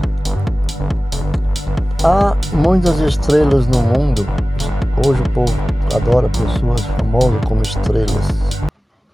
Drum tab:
HH |-o-o-o-o|-o-o-o-o|-o-o-o-o|-o-o-o-o|
BD |o-o-o-o-|o-o-o-o-|o-o-o-o-|o-o-o-o-|

HH |-o-o-o-o|
BD |o-o-o-o-|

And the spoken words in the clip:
Há muitas estrelas no mundo. Hoje o povo adora pessoas famosas como estrelas.